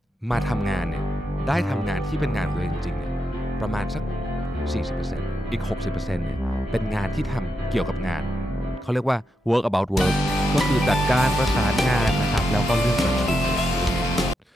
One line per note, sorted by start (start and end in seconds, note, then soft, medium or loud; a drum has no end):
0.30 0.59 G1 medium
0.30 0.89 G2 medium
0.30 0.90 D3 medium
0.30 0.59 G3 medium
0.30 0.60 B3 medium
0.30 0.62 D4 medium
0.30 0.63 G4 medium
0.60 0.90 G1 medium
0.60 0.78 G3 medium
0.60 0.76 B3 medium
0.60 0.76 D4 medium
0.60 0.74 G4 medium
0.75 0.92 B3 soft
0.75 0.92 D4 medium
0.75 0.93 G4 medium
0.79 0.90 G3 soft
0.90 1.20 G1 medium
0.90 1.67 G2 medium
0.90 1.67 D3 medium
0.90 1.39 G3 medium
0.90 1.38 B3 medium
0.90 1.37 D4 medium
0.90 1.36 G4 medium
1.24 1.51 G1 medium
1.37 1.69 G3 medium
1.37 1.69 B3 soft
1.37 1.67 D4 medium
1.37 1.66 G4 medium
1.54 1.81 G2 medium
1.67 1.80 G3 medium
1.67 1.82 B3 medium
1.67 1.83 D4 medium
1.67 1.84 G4 medium
1.82 2.11 G1 medium
1.82 1.99 G3 medium
1.82 1.97 B3 medium
1.82 1.97 D4 medium
1.82 1.95 G4 medium
1.96 2.12 G3 soft
1.96 2.12 B3 soft
1.96 2.13 D4 medium
1.96 2.13 G4 medium
2.11 2.74 G1 medium
2.11 2.71 G2 medium
2.11 2.71 D3 medium
2.11 2.40 G3 medium
2.11 2.41 B3 medium
2.11 2.42 D4 medium
2.11 2.43 G4 medium
2.41 2.59 G3 medium
2.41 2.58 B3 medium
2.41 2.56 D4 medium
2.41 2.55 G4 medium
2.56 2.72 G3 soft
2.56 2.72 B3 medium
2.56 2.71 D4 medium
2.56 2.71 G4 medium
2.71 3.01 F1 medium
2.71 3.30 F2 medium
2.71 3.31 C3 medium
2.71 3.00 F3 medium
2.71 3.01 A3 medium
2.71 3.03 C4 medium
2.71 3.03 F4 medium
3.01 3.32 F1 medium
3.01 3.19 F3 medium
3.01 3.18 A3 medium
3.01 3.17 C4 medium
3.01 3.15 F4 medium
3.16 3.31 F3 soft
3.16 3.32 A3 medium
3.16 3.33 C4 medium
3.16 3.33 F4 medium
3.31 3.62 F1 medium
3.31 4.08 F2 medium
3.31 4.09 C3 medium
3.31 3.79 F3 medium
3.31 3.78 A3 medium
3.31 3.77 C4 medium
3.31 3.75 F4 medium
3.65 3.92 F1 medium
3.76 4.10 F3 soft
3.76 4.09 A3 medium
3.76 4.08 C4 medium
3.76 4.06 F4 medium
3.94 4.22 D1 medium
4.07 4.21 F3 soft
4.07 4.22 A3 medium
4.07 4.24 C4 medium
4.07 4.24 F4 medium
4.22 4.53 F1 medium
4.22 4.40 F3 medium
4.22 4.39 A3 medium
4.22 4.38 C4 medium
4.22 4.37 F4 medium
4.38 4.53 F3 soft
4.38 4.54 A3 medium
4.38 4.55 C4 medium
4.38 4.55 F4 medium
4.53 4.83 D2 medium
4.53 5.13 F2 medium
4.53 5.13 C3 medium
4.53 4.82 F3 medium
4.53 4.84 A3 medium
4.53 4.86 C4 medium
4.53 4.86 F4 medium
4.84 5.13 F1 medium
4.84 5.01 F3 medium
4.84 5.00 A3 medium
4.84 4.99 C4 medium
4.84 4.97 F4 medium
4.98 5.15 F3 soft
4.98 5.14 A3 medium
4.98 8.50 C4 medium
4.98 5.13 F4 medium
5.14 5.42 C1 medium
5.14 5.74 C2 medium
5.14 5.43 G2 medium
5.14 5.45 C3 medium
5.14 5.46 G3 medium
5.14 5.47 E4 medium
5.44 5.73 C1 medium
5.44 5.74 G2 medium
5.44 5.63 C3 medium
5.44 5.61 G3 medium
5.44 5.59 E4 medium
5.60 5.76 C3 soft
5.60 5.77 G3 medium
5.60 5.77 E4 medium
5.74 6.04 C1 medium
5.74 6.51 C2 medium
5.74 6.51 G2 medium
5.74 6.22 C3 medium
5.74 6.21 G3 medium
5.74 6.18 E4 medium
6.07 6.34 C1 medium
6.20 6.52 C3 soft
6.20 6.51 G3 medium
6.20 6.49 E4 medium
6.36 6.64 C2 medium
6.50 6.66 C3 medium
6.50 6.67 G3 medium
6.50 6.68 E4 medium
6.66 6.94 C1 medium
6.66 6.96 G2 medium
6.66 6.83 C3 medium
6.66 6.82 G3 medium
6.66 6.79 E4 medium
6.81 6.96 C3 soft
6.81 6.97 G3 medium
6.81 6.98 E4 medium
6.95 7.53 C1 medium
6.95 7.55 C2 medium
6.95 7.25 G2 medium
6.95 7.26 C3 medium
6.95 7.27 G3 medium
6.95 7.28 E4 medium
7.26 7.56 G2 medium
7.26 7.43 C3 medium
7.26 7.42 G3 medium
7.26 7.40 E4 medium
7.41 7.57 C3 medium
7.41 7.57 G3 medium
7.41 7.58 E4 medium
7.56 7.85 C1 medium
7.56 8.14 C2 medium
7.56 7.84 G2 medium
7.56 7.86 C3 medium
7.56 7.87 G3 medium
7.56 7.88 E4 medium
7.85 8.15 C1 medium
7.85 8.15 G2 medium
7.85 8.03 C3 medium
7.85 8.01 G3 medium
7.85 8.00 E4 medium
8.01 8.16 C3 medium
8.01 8.17 G3 medium
8.01 8.17 E4 medium
8.15 8.45 C1 medium
8.15 8.75 C2 medium
8.15 8.75 G2 medium
8.15 8.63 C3 medium
8.15 8.61 G3 medium
8.15 8.59 E4 medium
8.47 8.75 F1 medium
8.61 8.77 C3 soft
8.61 8.76 G3 medium
8.61 8.75 E4 medium
9.97 10.25 G1 loud
9.97 10.56 G2 loud
9.97 10.57 D3 loud
9.97 10.25 G3 loud
9.97 10.27 B3 loud
9.97 10.28 D4 loud
9.97 12.35 G4 medium
9.97 10.28 G4 loud
9.97 12.35 B4 medium
9.97 12.36 D5 medium
9.97 10.61 G5 loud
9.97 12.35 B5 medium
9.97 kick loud
9.97 crash loud
10.27 10.56 G1 loud
10.27 10.57 G3 medium
10.27 10.57 B3 medium
10.27 10.58 D4 medium
10.27 10.58 G4 medium
10.27 open hi-hat medium
10.41 10.57 G3 medium
10.41 10.58 B3 medium
10.41 10.58 D4 medium
10.41 10.58 G4 medium
10.57 10.86 G1 medium
10.57 11.03 G2 loud
10.57 11.03 D3 loud
10.57 10.73 G3 loud
10.57 10.72 B3 loud
10.57 10.71 D4 loud
10.57 10.71 G4 loud
10.57 10.83 B5 loud
10.57 snare loud
10.57 open hi-hat medium
10.72 10.87 G3 medium
10.72 10.87 B3 medium
10.72 10.88 D4 medium
10.72 10.88 G4 medium
10.82 10.89 G5 medium
10.87 11.15 G1 loud
10.87 muted distorted electric guitar stroke medium
10.87 open hi-hat medium
10.91 11.76 A5 loud
11.03 11.33 G3 medium
11.03 11.33 B3 medium
11.03 11.32 D4 medium
11.03 11.31 G4 medium
11.17 11.45 G1 loud
11.17 open hi-hat medium
11.32 11.46 G3 medium
11.32 11.47 B3 medium
11.32 11.48 D4 medium
11.32 11.49 G4 medium
11.47 11.75 B1 medium
11.47 11.63 G3 medium
11.47 11.62 B3 medium
11.47 11.62 D4 medium
11.47 11.61 G4 loud
11.47 kick medium
11.47 open hi-hat medium
11.62 11.76 G3 medium
11.62 11.77 B3 medium
11.62 11.77 D4 medium
11.62 11.78 G4 medium
11.77 12.05 G1 loud
11.77 12.22 G2 medium
11.77 12.22 D3 medium
11.77 11.93 G3 loud
11.77 11.92 B3 loud
11.77 11.91 D4 loud
11.77 11.91 G4 loud
11.77 12.01 G5 loud
11.77 snare loud
11.77 open hi-hat medium
11.92 12.23 G3 medium
11.92 12.23 B3 medium
11.92 12.22 D4 medium
11.92 12.21 G4 medium
12.02 12.08 E5 medium
12.07 12.35 G1 medium
12.07 12.23 G3 medium
12.07 12.22 B3 medium
12.07 12.21 D4 loud
12.07 12.21 G4 medium
12.07 12.70 F5 loud
12.07 kick medium
12.07 open hi-hat medium
12.22 12.37 G3 medium
12.22 12.37 B3 medium
12.22 12.36 D4 medium
12.22 12.36 G4 medium
12.38 12.65 F1 loud
12.38 12.96 F2 loud
12.38 12.97 C3 loud
12.38 12.66 F3 loud
12.38 12.67 A3 loud
12.38 12.69 C4 loud
12.38 14.33 F4 medium
12.38 12.68 F4 loud
12.38 14.33 A4 medium
12.38 14.33 C5 medium
12.38 14.33 C6 medium
12.38 kick loud
12.38 open hi-hat medium
12.67 12.95 F1 loud
12.67 12.97 F3 medium
12.67 12.97 A3 medium
12.67 12.99 C4 medium
12.67 12.98 F4 medium
12.67 13.24 D5 loud
12.67 open hi-hat medium
12.82 12.96 F3 medium
12.82 12.96 A3 medium
12.82 12.98 C4 medium
12.82 12.97 F4 medium
12.97 13.25 C2 medium
12.97 13.42 F2 loud
12.97 13.43 C3 loud
12.97 13.14 F3 loud
12.97 13.12 A3 loud
12.97 13.13 C4 loud
12.97 13.11 F4 loud
12.97 snare loud
12.97 open hi-hat medium
13.13 13.27 F3 medium
13.13 13.28 A3 medium
13.13 13.29 C4 medium
13.13 13.28 F4 medium
13.28 13.55 F1 loud
13.28 13.58 E5 medium
13.28 muted distorted electric guitar stroke medium
13.28 open hi-hat medium
13.42 13.73 F3 medium
13.42 13.73 A3 medium
13.42 13.73 C4 medium
13.42 13.71 F4 medium
13.57 13.84 F1 loud
13.57 14.33 F5 medium
13.57 open hi-hat medium
13.72 13.86 F3 medium
13.72 13.88 A3 medium
13.72 13.89 C4 medium
13.72 13.89 F4 medium
13.87 14.14 F1 medium
13.87 14.03 F3 medium
13.87 14.02 A3 medium
13.87 14.02 C4 loud
13.87 14.00 F4 medium
13.87 kick medium
13.87 open hi-hat medium
14.01 14.16 F3 medium
14.01 14.16 A3 medium
14.01 14.18 C4 medium
14.01 14.17 F4 medium
14.16 14.33 F1 loud
14.16 14.33 F2 medium
14.16 14.33 C3 loud
14.16 14.33 F3 loud
14.16 14.32 A3 loud
14.16 14.32 C4 loud
14.16 14.30 F4 loud
14.16 snare loud
14.16 open hi-hat medium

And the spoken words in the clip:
มาทำงานเนี่ยได้ทำงานที่เป็นงานของตัวเองจริงๆเนี่ยประมาณสัก 40%นะอีก 60%เนี่ย เป็นงานที่ทำเกี่ยวกับงานเขาเรียกว่า work about work ก็คือจัดการประสานงานนะครับ แล้วก็เรื่องประชุมนี่แหละเรื่องใหญ่ที่สุด